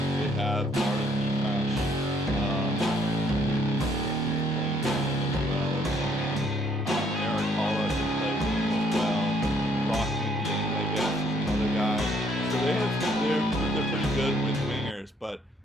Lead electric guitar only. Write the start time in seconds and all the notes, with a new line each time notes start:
6.89 C#5
7.15 G#4
7.39 C#5
7.65 G#4
7.91 G#4
12.01 F#4
12.29 E4
12.54 F#4
12.79 G#4
13.06 B4
13.56 G#4